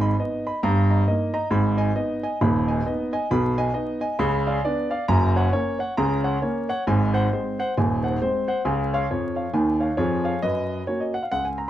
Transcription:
0.00 0.12 G#1 medium
0.00 0.12 G#2 medium
0.00 0.14 D#5 medium
0.00 0.14 B5 medium
0.19 0.43 B3 soft
0.19 0.44 D#4 soft
0.19 0.45 D#5 medium
0.46 0.59 D#5 medium
0.46 0.59 B5 medium
0.63 1.01 G1 medium
0.63 1.01 G2 loud
0.63 0.89 A#5 medium
0.90 1.03 D#5 soft
0.90 1.03 A#5 medium
1.07 1.32 A#3 medium
1.07 1.32 D#4 soft
1.07 1.32 D#5 medium
1.34 1.47 D#5 medium
1.34 1.47 A#5 medium
1.50 1.89 G#1 medium
1.50 1.89 G#2 medium
1.50 1.79 B5 medium
1.77 1.91 D#5 medium
1.77 1.91 G#5 medium
1.96 2.20 B3 soft
1.96 2.21 D#4 medium
1.96 2.22 D#5 medium
2.23 2.36 D#5 medium
2.23 2.36 G#5 medium
2.41 2.79 D#1 medium
2.41 2.79 D#2 medium
2.41 2.69 B5 medium
2.68 2.81 D#5 medium
2.68 2.81 G#5 medium
2.86 3.11 B3 medium
2.86 3.11 D#4 medium
2.86 3.11 D#5 medium
3.13 3.26 D#5 medium
3.13 3.26 G#5 medium
3.31 3.69 B1 medium
3.31 3.69 B2 medium
3.31 3.58 B5 medium
3.58 3.71 D#5 medium
3.58 3.71 G#5 medium
3.74 3.99 B3 medium
3.74 3.99 D#4 medium
3.74 3.99 D#5 medium
4.01 4.14 D#5 medium
4.01 4.14 G#5 medium
4.19 4.57 C#2 medium
4.19 4.58 C#3 loud
4.19 4.47 B5 medium
4.47 4.60 D5 medium
4.47 4.60 F5 medium
4.65 4.89 B3 medium
4.65 4.90 D4 medium
4.65 4.89 D5 medium
4.90 5.04 D5 medium
4.90 5.04 F5 medium
5.08 5.47 F#1 loud
5.08 5.47 F#2 loud
5.08 5.36 A#5 medium
5.36 5.49 C#5 medium
5.36 5.49 F#5 medium
5.53 5.78 A#3 medium
5.53 5.78 C#4 soft
5.53 5.78 C#5 medium
5.79 5.93 C#5 medium
5.79 5.93 F#5 medium
5.97 6.36 C#2 medium
5.97 6.36 C#3 medium
5.97 6.25 A#5 medium
6.24 6.37 C#5 medium
6.24 6.37 F#5 medium
6.42 6.67 A#3 medium
6.42 6.67 C#4 medium
6.42 6.68 C#5 medium
6.69 6.82 C#5 medium
6.69 6.82 F#5 medium
6.87 7.25 G#1 medium
6.87 7.25 G#2 medium
6.87 7.15 G#5 medium
7.14 7.27 C5 medium
7.14 7.27 F#5 medium
7.33 7.57 G#3 soft
7.33 7.57 C4 soft
7.33 7.58 C5 medium
7.59 7.72 C5 medium
7.59 7.72 F#5 medium
7.77 8.15 D#1 medium
7.77 8.15 D#2 medium
7.77 8.04 G#5 medium
8.03 8.16 C5 medium
8.03 8.17 F#5 medium
8.22 8.46 G#3 soft
8.22 8.47 C4 medium
8.22 8.46 C5 medium
8.48 8.61 C5 medium
8.48 8.61 F#5 medium
8.65 9.03 C#2 medium
8.65 9.03 C#3 medium
8.65 8.93 G#5 medium
8.94 9.06 C#5 medium
8.94 9.06 F5 medium
9.11 9.44 F2 medium
9.11 9.44 F3 medium
9.11 9.35 C#5 medium
9.36 9.49 C#5 medium
9.36 9.49 F5 medium
9.53 9.88 D#2 medium
9.53 9.87 D#3 medium
9.53 9.82 G#5 medium
9.80 9.94 C#5 medium
9.80 9.94 F5 medium
9.97 10.32 F2 medium
9.97 10.32 F3 medium
9.97 10.41 G#4 medium
9.97 10.23 C#5 medium
10.25 10.38 C#5 medium
10.25 10.38 F5 medium
10.42 10.81 F#2 medium
10.42 10.85 B4 medium
10.42 10.81 D#5 medium
10.87 11.12 A#3 soft
10.87 11.13 C#4 soft
10.87 11.13 F#4 soft
10.87 11.01 C#5 medium
11.00 11.14 D#5 medium
11.14 11.24 F#5 medium
11.23 11.32 F5 medium
11.31 11.69 C#2 medium
11.31 11.45 F#5 medium
11.45 11.59 G#5 medium
11.58 11.68 A#5 medium

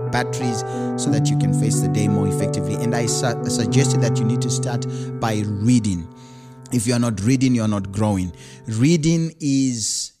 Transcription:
0.00 0.40 B2 medium
0.00 1.08 C3 medium
0.00 0.40 G4 medium
0.00 0.07 A4 medium
0.00 1.07 B4 medium
0.07 1.07 A4 medium
0.41 1.07 G4 medium
0.73 1.06 B3 medium
1.06 2.73 D3 medium
1.40 3.06 B3 medium
1.73 3.05 F#4 medium
2.07 2.72 A4 medium
2.40 3.73 D5 medium
2.73 3.73 A4 medium
3.07 3.73 F#4 medium
3.40 3.70 B3 medium
3.67 7.83 C3 medium
3.71 7.85 B3 medium
3.75 7.87 G4 medium
3.75 7.89 A4 medium

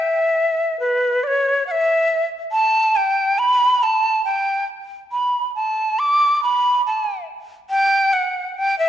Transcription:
0.00 0.79 E5 medium
0.80 1.25 B4 medium
1.24 1.66 C#5 medium
1.24 1.28 D5 medium
1.67 1.72 F#5 medium
1.71 2.28 E5 medium
2.52 2.98 A5 medium
2.96 3.40 G5 medium
3.39 3.85 B5 medium
3.83 4.25 A5 medium
4.25 4.65 G5 medium
5.12 5.52 B5 medium
5.55 6.01 A5 medium
5.99 6.41 D6 medium
6.43 6.82 B5 medium
6.87 7.25 A5 medium
7.70 8.14 G5 loud
8.13 8.59 F#5 medium
8.58 8.78 G5 loud
8.79 8.89 E5 medium

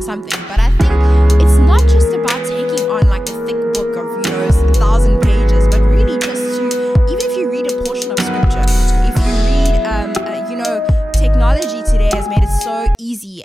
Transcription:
0.00 0.76 E3 medium
0.00 0.77 G#3 medium
0.00 0.77 B3 medium
0.00 0.78 C#4 medium
0.00 0.78 F#4 medium
0.00 0.81 F#4 loud
0.31 clap loud
0.31 closed hi-hat medium
0.56 0.76 E1 medium
0.79 2.03 C#2 medium
0.79 4.20 E3 medium
0.79 4.21 G#3 medium
0.79 4.21 B3 medium
0.79 4.22 C#4 medium
0.79 kick loud
0.79 closed hi-hat medium
0.84 0.89 G4 medium
0.90 4.26 G#4 medium
1.30 1.80 G#4 loud
1.30 closed hi-hat medium
1.79 2.30 A#4 loud
1.79 closed hi-hat medium
2.28 3.28 B4 loud
2.28 clap loud
2.28 closed hi-hat medium
2.78 closed hi-hat medium
3.02 kick loud
3.27 4.76 A#4 loud
3.27 closed hi-hat medium
3.75 closed hi-hat medium
4.24 5.23 E3 medium
4.24 5.21 G#3 soft
4.24 5.22 B3 soft
4.24 5.24 C#4 medium
4.24 5.24 F#4 medium
4.24 clap loud
4.24 closed hi-hat medium
4.50 4.75 C#2 medium
4.50 kick medium
4.74 5.15 F#1 medium
4.74 8.19 B4 loud
4.74 closed hi-hat medium
5.22 6.05 G#1 loud
5.22 8.14 F#3 medium
5.22 8.14 G#3 medium
5.22 8.15 B3 medium
5.22 8.15 D#4 medium
5.22 8.16 G#4 medium
5.22 kick loud
5.22 closed hi-hat medium
5.72 closed hi-hat medium
6.21 clap loud
6.21 closed hi-hat medium
6.71 closed hi-hat medium
6.95 kick medium
7.20 closed hi-hat medium
7.69 closed hi-hat soft
7.86 closed hi-hat soft
8.02 closed hi-hat medium
8.17 9.14 F#3 medium
8.17 9.15 B3 medium
8.17 9.17 D#4 medium
8.17 8.26 A#4 medium
8.17 9.19 F#5 medium
8.17 clap loud
8.17 closed hi-hat medium
8.26 9.21 B4 medium
8.43 8.69 F#1 medium
8.43 kick medium
8.43 cross-stick medium
8.67 9.08 D#1 loud
8.67 open hi-hat medium
9.15 9.78 E1 loud
9.15 12.95 F#3 medium
9.15 12.95 B3 medium
9.15 12.95 E4 medium
9.15 9.24 F#4 medium
9.15 10.66 E5 loud
9.15 kick loud
9.15 closed hi-hat medium
9.15 crash medium
9.26 12.95 G#4 medium
9.66 closed hi-hat medium
9.90 10.00 G#1 soft
10.15 cross-stick loud
10.15 closed hi-hat medium
10.65 12.13 D#5 loud
10.65 closed hi-hat medium
10.89 kick loud
11.13 11.54 G#1 loud
11.13 closed hi-hat medium
11.62 closed hi-hat medium
11.87 12.07 D#1 medium
12.11 12.22 F#1 soft
12.11 12.95 G#5 loud
12.11 cross-stick loud
12.11 closed hi-hat medium
12.36 12.57 F#1 medium
12.36 kick medium
12.61 closed hi-hat medium
12.86 12.95 D#1 medium

